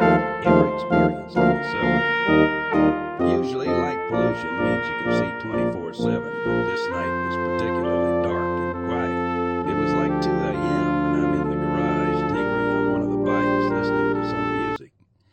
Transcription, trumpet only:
0, 0, Header, 1, 2, 480
1, 0, Start_track
1, 0, Key_signature, -2, "major"
1, 0, Tempo, 904977
1, 722, Time_signature, 3, 2, 24, 8
1, 1205, Tempo, 925926
1, 3608, Key_signature, -1, "major"
1, 4085, Tempo, 903614
1, 7769, End_track
2, 0, Start_track
2, 0, Title_t, "Trumpet"
2, 0, Program_c, 0, 56
2, 3, Note_on_c, 0, 77, 67
2, 88, Note_off_c, 0, 77, 0
2, 240, Note_on_c, 0, 77, 68
2, 325, Note_off_c, 0, 77, 0
2, 481, Note_on_c, 0, 77, 71
2, 566, Note_off_c, 0, 77, 0
2, 721, Note_on_c, 0, 77, 73
2, 806, Note_off_c, 0, 77, 0
2, 964, Note_on_c, 0, 77, 64
2, 1049, Note_off_c, 0, 77, 0
2, 1208, Note_on_c, 0, 75, 66
2, 1291, Note_off_c, 0, 75, 0
2, 1445, Note_on_c, 0, 75, 59
2, 1528, Note_off_c, 0, 75, 0
2, 1683, Note_on_c, 0, 75, 56
2, 1766, Note_off_c, 0, 75, 0
2, 1927, Note_on_c, 0, 75, 58
2, 2009, Note_off_c, 0, 75, 0
2, 2167, Note_on_c, 0, 74, 57
2, 2250, Note_off_c, 0, 74, 0
2, 2404, Note_on_c, 0, 74, 49
2, 2487, Note_off_c, 0, 74, 0
2, 2651, Note_on_c, 0, 74, 55
2, 2734, Note_off_c, 0, 74, 0
2, 2893, Note_on_c, 0, 74, 49
2, 2976, Note_off_c, 0, 74, 0
2, 3132, Note_on_c, 0, 70, 69
2, 3612, Note_on_c, 0, 72, 60
2, 3620, Note_off_c, 0, 70, 0
2, 4089, Note_on_c, 0, 74, 57
2, 4097, Note_off_c, 0, 72, 0
2, 4326, Note_off_c, 0, 74, 0
2, 4329, Note_on_c, 0, 72, 53
2, 4565, Note_off_c, 0, 72, 0
2, 4572, Note_on_c, 0, 69, 63
2, 5042, Note_off_c, 0, 69, 0
2, 5050, Note_on_c, 0, 69, 62
2, 5285, Note_off_c, 0, 69, 0
2, 5289, Note_on_c, 0, 67, 52
2, 5524, Note_off_c, 0, 67, 0
2, 5526, Note_on_c, 0, 65, 63
2, 5997, Note_off_c, 0, 65, 0
2, 6008, Note_on_c, 0, 69, 68
2, 6483, Note_on_c, 0, 70, 63
2, 6491, Note_off_c, 0, 69, 0
2, 6819, Note_off_c, 0, 70, 0
2, 6964, Note_on_c, 0, 72, 71
2, 7189, Note_off_c, 0, 72, 0
2, 7206, Note_on_c, 0, 70, 66
2, 7438, Note_off_c, 0, 70, 0
2, 7441, Note_on_c, 0, 69, 70
2, 7769, Note_off_c, 0, 69, 0
2, 7769, End_track
0, 0, End_of_file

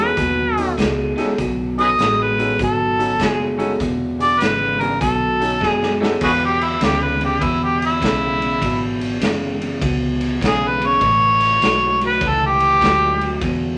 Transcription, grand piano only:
0, 0, Header, 1, 2, 480
1, 0, Start_track
1, 0, Key_signature, 4, "major"
1, 0, Tempo, 601805
1, 1107, Time_signature, 4, 2, 24, 8
1, 10984, End_track
2, 0, Start_track
2, 0, Title_t, "Grand piano"
2, 0, Program_c, 0, 0
2, 459, Note_on_c, 0, 66, 61
2, 460, Note_on_c, 0, 63, 69
2, 464, Note_on_c, 0, 61, 65
2, 467, Note_on_c, 0, 69, 82
2, 542, Note_off_c, 0, 63, 0
2, 542, Note_off_c, 0, 66, 0
2, 544, Note_off_c, 0, 61, 0
2, 545, Note_off_c, 0, 69, 0
2, 937, Note_on_c, 0, 63, 83
2, 942, Note_on_c, 0, 61, 83
2, 944, Note_on_c, 0, 66, 75
2, 944, Note_on_c, 0, 69, 101
2, 1022, Note_off_c, 0, 63, 0
2, 1024, Note_off_c, 0, 61, 0
2, 1026, Note_off_c, 0, 66, 0
2, 1026, Note_off_c, 0, 69, 0
2, 1419, Note_on_c, 0, 61, 69
2, 1422, Note_on_c, 0, 63, 61
2, 1423, Note_on_c, 0, 66, 59
2, 1423, Note_on_c, 0, 69, 80
2, 1505, Note_off_c, 0, 61, 0
2, 1506, Note_off_c, 0, 63, 0
2, 1506, Note_off_c, 0, 66, 0
2, 1507, Note_off_c, 0, 69, 0
2, 1902, Note_on_c, 0, 63, 59
2, 1903, Note_on_c, 0, 66, 60
2, 1905, Note_on_c, 0, 61, 62
2, 1908, Note_on_c, 0, 69, 75
2, 1987, Note_off_c, 0, 63, 0
2, 1988, Note_off_c, 0, 66, 0
2, 1989, Note_off_c, 0, 61, 0
2, 1990, Note_off_c, 0, 69, 0
2, 2382, Note_on_c, 0, 61, 73
2, 2382, Note_on_c, 0, 63, 70
2, 2384, Note_on_c, 0, 66, 65
2, 2386, Note_on_c, 0, 69, 83
2, 2469, Note_off_c, 0, 61, 0
2, 2469, Note_off_c, 0, 63, 0
2, 2470, Note_off_c, 0, 66, 0
2, 2470, Note_off_c, 0, 69, 0
2, 2854, Note_on_c, 0, 61, 88
2, 2856, Note_on_c, 0, 66, 78
2, 2859, Note_on_c, 0, 63, 77
2, 2859, Note_on_c, 0, 69, 100
2, 2945, Note_off_c, 0, 61, 0
2, 2947, Note_off_c, 0, 66, 0
2, 2948, Note_off_c, 0, 63, 0
2, 2948, Note_off_c, 0, 69, 0
2, 3338, Note_on_c, 0, 59, 61
2, 3342, Note_on_c, 0, 62, 59
2, 3343, Note_on_c, 0, 68, 73
2, 3346, Note_on_c, 0, 66, 61
2, 3428, Note_off_c, 0, 59, 0
2, 3430, Note_off_c, 0, 62, 0
2, 3431, Note_off_c, 0, 68, 0
2, 3432, Note_off_c, 0, 66, 0
2, 3834, Note_on_c, 0, 59, 66
2, 3834, Note_on_c, 0, 66, 63
2, 3835, Note_on_c, 0, 62, 55
2, 3835, Note_on_c, 0, 68, 70
2, 3917, Note_off_c, 0, 59, 0
2, 3917, Note_off_c, 0, 62, 0
2, 3917, Note_off_c, 0, 66, 0
2, 3917, Note_off_c, 0, 68, 0
2, 4311, Note_on_c, 0, 61, 74
2, 4315, Note_on_c, 0, 63, 72
2, 4315, Note_on_c, 0, 69, 83
2, 4317, Note_on_c, 0, 66, 65
2, 4395, Note_off_c, 0, 61, 0
2, 4398, Note_off_c, 0, 63, 0
2, 4398, Note_off_c, 0, 69, 0
2, 4399, Note_off_c, 0, 66, 0
2, 4791, Note_on_c, 0, 61, 88
2, 4791, Note_on_c, 0, 63, 83
2, 4795, Note_on_c, 0, 69, 99
2, 4798, Note_on_c, 0, 66, 75
2, 4875, Note_off_c, 0, 63, 0
2, 4876, Note_off_c, 0, 61, 0
2, 4878, Note_off_c, 0, 69, 0
2, 4879, Note_off_c, 0, 66, 0
2, 10984, End_track
0, 0, End_of_file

